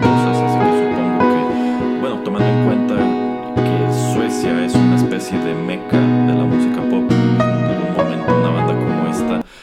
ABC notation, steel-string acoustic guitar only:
X:1
M:4/4
L:1/8
Q:"Swing 16ths" 1/4=102
K:B
V:1 name="Steel-string acoustic guitar"
[B,,G,B,DF]2 [G,B,DF] [B,DF] [G,B,DF] [B,DF] [G,B,DF]2 | [B,,G,B,DF] [B,DF] [G,B,DF]2 [B,,G,B,DF]2 [G,B,DF] [B,DF] | [B,,G,B,DF] [B,DF] [G,B,DF]2 [B,,G,B,DF]2 [G,B,DF] [B,DF] | [B,,F,A,DF]2 [F,A,DF] [A,DF] [B,,F,A,DF]2 [F,A,DF] [A,DF] |]